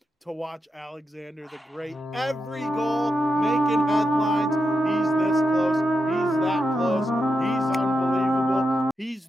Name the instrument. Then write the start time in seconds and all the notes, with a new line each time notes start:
duduk
1.82 C3
2.55 D4
4.49 D#4
6.13 F4
6.32 D#4
6.49 D4
6.64 C4
6.76 A#3
6.90 G#3
7.06 A#3
7.21 C4